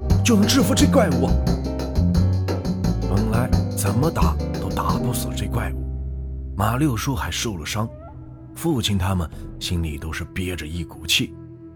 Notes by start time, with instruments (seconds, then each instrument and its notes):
Already playing: nylon-string guitar A#3 D#4 G4
0.10 nylon-string guitar G2, upright bass G2, pandeiro
0.28 nylon-string guitar A#3 D#4 G4, pandeiro
0.43 pandeiro
0.59 upright bass G2, nylon-string guitar C4 D#4 A4, pandeiro
0.79 upright bass F2, nylon-string guitar F3, pandeiro
0.97 pandeiro
1.11 nylon-string guitar C4 D#4 A4, pandeiro
1.28 upright bass C2, pandeiro
1.47 upright bass C2, nylon-string guitar C3, pandeiro
1.64 nylon-string guitar C4 D#4 A4, pandeiro
1.79 pandeiro
1.95 upright bass F2, pandeiro
2.14 upright bass F#2, nylon-string guitar F#3 C4 D4 A4, pandeiro
2.33 pandeiro
2.48 nylon-string guitar C4 D4 A4, pandeiro
2.65 upright bass F#2, pandeiro
2.84 upright bass A1, nylon-string guitar F#3, pandeiro
3.02 nylon-string guitar C4 D4 A4, pandeiro
3.17 pandeiro
3.33 upright bass F#2, nylon-string guitar F3 B3 D4, pandeiro
3.52 upright bass G2, nylon-string guitar G2, pandeiro
3.71 pandeiro
3.86 nylon-string guitar F3 B3 D4, pandeiro
4.01 upright bass D2, pandeiro
4.21 upright bass D2, nylon-string guitar D3, pandeiro
4.39 nylon-string guitar F3 B3 D4, pandeiro
4.54 pandeiro
4.70 upright bass D2, pandeiro
4.85 nylon-string guitar C3
4.89 upright bass C2, nylon-string guitar A#3, pandeiro
4.95 nylon-string guitar D#4
5.00 nylon-string guitar G4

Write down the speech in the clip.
就能制服这怪物。本来怎么打都打不死这怪物，马六叔还受了伤，父亲他们心里都是憋着一股气，